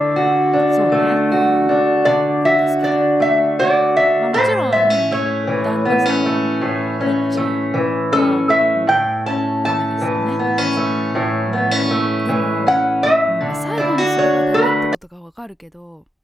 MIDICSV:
0, 0, Header, 1, 3, 480
1, 0, Start_track
1, 0, Key_signature, 3, "major"
1, 0, Tempo, 756620
1, 2748, Time_signature, 12, 3, 24, 8
1, 9483, End_track
2, 0, Start_track
2, 0, Title_t, "Resonator guitar played with a steel bar"
2, 0, Program_c, 0, 25
2, 0, Note_on_c, 0, 69, 102
2, 796, Note_off_c, 0, 69, 0
2, 1302, Note_on_c, 0, 74, 96
2, 1538, Note_off_c, 0, 74, 0
2, 1556, Note_on_c, 0, 76, 82
2, 1784, Note_off_c, 0, 76, 0
2, 1802, Note_on_c, 0, 74, 89
2, 2028, Note_off_c, 0, 74, 0
2, 2042, Note_on_c, 0, 76, 86
2, 2268, Note_off_c, 0, 76, 0
2, 2281, Note_on_c, 0, 74, 90
2, 2507, Note_off_c, 0, 74, 0
2, 2516, Note_on_c, 0, 76, 90
2, 2745, Note_off_c, 0, 76, 0
2, 2754, Note_on_c, 0, 72, 117
2, 2984, Note_off_c, 0, 72, 0
2, 2997, Note_on_c, 0, 76, 89
2, 3226, Note_off_c, 0, 76, 0
2, 3250, Note_on_c, 0, 73, 85
2, 4655, Note_off_c, 0, 73, 0
2, 5156, Note_on_c, 0, 69, 89
2, 5385, Note_off_c, 0, 69, 0
2, 5393, Note_on_c, 0, 76, 91
2, 5624, Note_off_c, 0, 76, 0
2, 5637, Note_on_c, 0, 79, 94
2, 5866, Note_off_c, 0, 79, 0
2, 5877, Note_on_c, 0, 81, 87
2, 6106, Note_off_c, 0, 81, 0
2, 6122, Note_on_c, 0, 81, 88
2, 7050, Note_off_c, 0, 81, 0
2, 8044, Note_on_c, 0, 78, 90
2, 8267, Note_on_c, 0, 76, 98
2, 8268, Note_off_c, 0, 78, 0
2, 8732, Note_off_c, 0, 76, 0
2, 8740, Note_on_c, 0, 74, 82
2, 8975, Note_off_c, 0, 74, 0
2, 8999, Note_on_c, 0, 73, 90
2, 9224, Note_off_c, 0, 73, 0
2, 9226, Note_on_c, 0, 71, 96
2, 9458, Note_off_c, 0, 71, 0
2, 9483, End_track
3, 0, Start_track
3, 0, Title_t, "Steel-string acoustic guitar"
3, 0, Program_c, 1, 25
3, 0, Note_on_c, 1, 50, 73
3, 0, Note_on_c, 1, 57, 57
3, 102, Note_on_c, 1, 66, 62
3, 339, Note_on_c, 1, 62, 57
3, 580, Note_off_c, 1, 57, 0
3, 583, Note_on_c, 1, 57, 70
3, 825, Note_off_c, 1, 66, 0
3, 835, Note_on_c, 1, 66, 75
3, 1063, Note_off_c, 1, 62, 0
3, 1072, Note_on_c, 1, 62, 62
3, 1295, Note_off_c, 1, 50, 0
3, 1303, Note_on_c, 1, 50, 81
3, 1548, Note_off_c, 1, 66, 0
3, 1555, Note_on_c, 1, 66, 68
3, 1784, Note_off_c, 1, 62, 0
3, 1791, Note_on_c, 1, 62, 54
3, 2027, Note_off_c, 1, 57, 0
3, 2030, Note_on_c, 1, 57, 62
3, 2272, Note_off_c, 1, 66, 0
3, 2279, Note_on_c, 1, 66, 76
3, 2510, Note_off_c, 1, 62, 0
3, 2518, Note_on_c, 1, 62, 58
3, 2724, Note_off_c, 1, 62, 0
3, 2725, Note_off_c, 1, 66, 0
3, 2746, Note_off_c, 1, 50, 0
3, 2749, Note_on_c, 1, 45, 76
3, 2996, Note_on_c, 1, 59, 51
3, 3015, Note_off_c, 1, 57, 0
3, 3109, Note_off_c, 1, 59, 0
3, 3109, Note_on_c, 1, 61, 54
3, 3244, Note_on_c, 1, 57, 62
3, 3472, Note_on_c, 1, 52, 71
3, 3709, Note_off_c, 1, 61, 0
3, 3714, Note_on_c, 1, 59, 68
3, 3841, Note_off_c, 1, 59, 0
3, 3841, Note_on_c, 1, 61, 48
3, 3966, Note_off_c, 1, 57, 0
3, 3968, Note_on_c, 1, 57, 64
3, 4193, Note_off_c, 1, 45, 0
3, 4196, Note_on_c, 1, 45, 76
3, 4435, Note_off_c, 1, 61, 0
3, 4444, Note_on_c, 1, 61, 59
3, 4674, Note_off_c, 1, 57, 0
3, 4677, Note_on_c, 1, 57, 60
3, 4901, Note_off_c, 1, 52, 0
3, 4909, Note_on_c, 1, 52, 65
3, 5146, Note_off_c, 1, 61, 0
3, 5154, Note_on_c, 1, 61, 61
3, 5385, Note_off_c, 1, 57, 0
3, 5387, Note_on_c, 1, 57, 56
3, 5600, Note_off_c, 1, 52, 0
3, 5603, Note_off_c, 1, 61, 0
3, 5621, Note_off_c, 1, 45, 0
3, 5629, Note_on_c, 1, 45, 74
3, 5876, Note_on_c, 1, 61, 57
3, 6120, Note_off_c, 1, 57, 0
3, 6122, Note_on_c, 1, 57, 49
3, 6352, Note_on_c, 1, 52, 68
3, 6590, Note_off_c, 1, 61, 0
3, 6593, Note_on_c, 1, 59, 61
3, 6712, Note_off_c, 1, 59, 0
3, 6712, Note_on_c, 1, 61, 51
3, 6829, Note_off_c, 1, 57, 0
3, 6832, Note_on_c, 1, 57, 60
3, 7066, Note_off_c, 1, 45, 0
3, 7073, Note_on_c, 1, 45, 75
3, 7310, Note_off_c, 1, 61, 0
3, 7315, Note_on_c, 1, 59, 57
3, 7431, Note_off_c, 1, 59, 0
3, 7431, Note_on_c, 1, 61, 52
3, 7551, Note_off_c, 1, 57, 0
3, 7554, Note_on_c, 1, 57, 59
3, 7787, Note_off_c, 1, 52, 0
3, 7795, Note_on_c, 1, 52, 62
3, 8028, Note_off_c, 1, 61, 0
3, 8035, Note_on_c, 1, 61, 60
3, 8275, Note_off_c, 1, 57, 0
3, 8278, Note_on_c, 1, 57, 56
3, 8481, Note_off_c, 1, 52, 0
3, 8482, Note_off_c, 1, 61, 0
3, 8504, Note_on_c, 1, 50, 74
3, 8509, Note_off_c, 1, 45, 0
3, 8752, Note_on_c, 1, 64, 61
3, 8869, Note_off_c, 1, 64, 0
3, 8869, Note_on_c, 1, 66, 55
3, 8988, Note_on_c, 1, 62, 50
3, 9222, Note_off_c, 1, 57, 0
3, 9225, Note_on_c, 1, 57, 61
3, 9466, Note_off_c, 1, 66, 0
3, 9483, Note_off_c, 1, 50, 0
3, 9483, Note_off_c, 1, 57, 0
3, 9483, Note_off_c, 1, 62, 0
3, 9483, End_track
0, 0, End_of_file